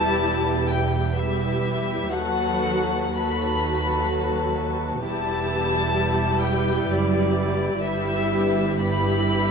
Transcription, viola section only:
0.00 1.13 G3 medium
0.00 1.13 E4 medium
1.17 2.10 G3 soft
1.17 2.10 E4 soft
2.12 3.14 F#3 medium
2.12 3.14 F#4 medium
3.15 5.02 F#3 soft
3.15 5.02 F#4 soft
5.06 7.81 G3 medium
5.06 7.78 E4 medium
7.82 8.79 G3 medium
7.82 8.79 E4 medium
8.81 9.51 G3 medium
8.81 9.51 E4 medium

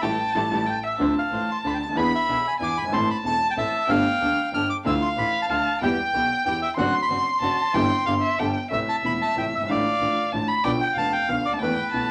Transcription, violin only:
0.02 0.34 G5 medium
0.33 0.68 A5 medium
0.66 0.85 G5 medium
0.83 0.99 E5 medium
1.00 1.98 A5 medium
1.97 2.60 B5 medium
2.61 2.95 G#5 medium
2.93 3.87 A5 medium
3.88 4.65 G5 medium
4.85 5.51 F5 medium
5.50 5.81 A5 medium
5.81 6.73 G5 medium
6.77 7.37 C6 loud
7.42 7.76 A5 medium
7.74 8.06 G5 loud
8.06 8.14 F5 medium
8.22 8.41 E5 medium
8.39 8.71 G5 medium
8.72 9.70 E5 medium
9.68 10.33 F5 medium
10.32 10.50 A5 medium
10.48 10.65 B5 loud
10.64 10.95 G5 medium
10.96 11.55 F5 medium
11.53 11.61 A5 medium
11.59 11.91 G5 medium
11.92 12.11 A5 medium

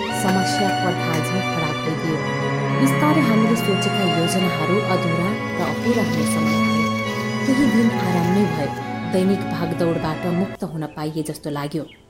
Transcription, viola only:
0.10 1.01 D4 medium
0.99 1.87 B3 medium
1.86 2.71 G#3 medium
2.72 3.59 F3 medium
3.57 5.31 G#3 medium
5.30 5.74 C#4 medium
5.73 6.19 B3 medium
6.17 7.05 A3 medium
7.06 7.50 G#3 medium
7.48 7.94 F#3 medium
7.93 8.36 B3 medium
8.37 8.82 B3 medium
8.81 10.55 C#4 medium

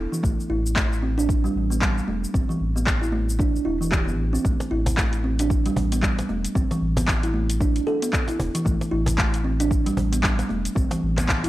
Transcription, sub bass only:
0.24 0.33 A1 medium
0.50 1.48 A1 medium
1.55 2.01 A1 medium
2.08 2.25 E1 medium
2.34 2.43 A1 loud
2.61 3.59 A1 medium
3.66 4.09 E1 medium
4.08 4.38 A1 loud
4.45 4.54 A1 loud
4.71 5.69 A1 medium
5.77 6.22 A1 medium
6.29 6.47 E1 medium
6.56 6.65 A1 medium
6.82 7.80 A1 medium
8.40 8.49 E1 medium
8.66 8.75 A1 medium
8.92 9.90 A1 medium
9.97 10.43 A1 medium
10.50 10.68 E1 medium
10.76 10.85 A1 medium
11.03 11.48 A1 medium

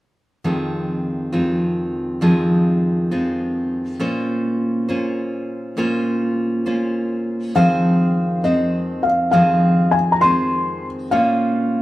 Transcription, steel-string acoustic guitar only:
0.44 1.33 F2 medium
0.44 1.32 D#3 medium
0.44 1.33 F3 medium
0.44 1.32 G#3 medium
0.44 1.32 C4 medium
0.44 1.32 F4 medium
1.32 2.20 F2 soft
1.32 2.21 D#3 soft
1.32 2.21 F3 soft
1.32 2.21 G#3 soft
1.32 2.22 C4 medium
1.32 2.22 F4 medium
2.21 3.11 F2 medium
2.21 3.11 D#3 medium
2.21 3.12 F3 medium
2.21 3.11 G#3 medium
2.21 3.11 C4 medium
2.21 3.11 F4 medium
3.11 4.01 F2 soft
3.11 4.00 D#3 soft
3.11 3.99 F3 soft
3.11 4.00 G#3 soft
3.11 4.00 C4 medium
3.11 4.00 F4 medium
3.99 4.89 A#2 medium
3.99 4.88 A#3 medium
3.99 4.88 C#4 medium
3.99 4.88 F4 medium
3.99 4.88 C5 medium
4.89 5.76 A#2 soft
4.89 5.76 A#3 soft
4.89 5.76 C#4 soft
4.89 5.78 F4 medium
4.89 5.78 C5 medium
5.77 6.66 A#2 medium
5.77 6.66 A#3 medium
5.77 6.65 C#4 medium
5.77 6.65 F4 medium
5.77 6.65 C5 medium
6.66 7.55 A#2 soft
6.66 7.55 A#3 soft
6.66 7.55 C#4 soft
6.66 7.55 F4 medium
6.66 7.55 C5 medium
7.55 8.44 F2 medium
7.55 8.43 D#3 medium
7.55 8.44 F3 medium
7.55 8.43 G#3 medium
7.55 8.44 C4 medium
7.55 8.43 C5 medium
8.44 9.31 F2 soft
8.44 9.32 D#3 soft
8.44 9.32 F3 soft
8.44 9.32 G#3 medium
8.44 9.33 C4 medium
8.44 9.33 C5 medium
9.33 10.22 F2 medium
9.33 10.22 D#3 medium
9.33 10.22 F3 medium
9.33 10.21 G#3 medium
9.33 10.22 C4 medium
9.33 10.21 C5 medium
10.22 11.12 F2 soft
10.22 11.11 D#3 soft
10.22 11.11 F3 soft
10.22 11.11 G#3 medium
10.22 11.12 C4 soft
10.22 11.12 C5 medium
11.11 11.81 A#2 medium
11.11 11.81 A#3 medium
11.11 11.81 C#4 medium
11.11 11.81 F4 medium
11.11 11.81 C5 medium

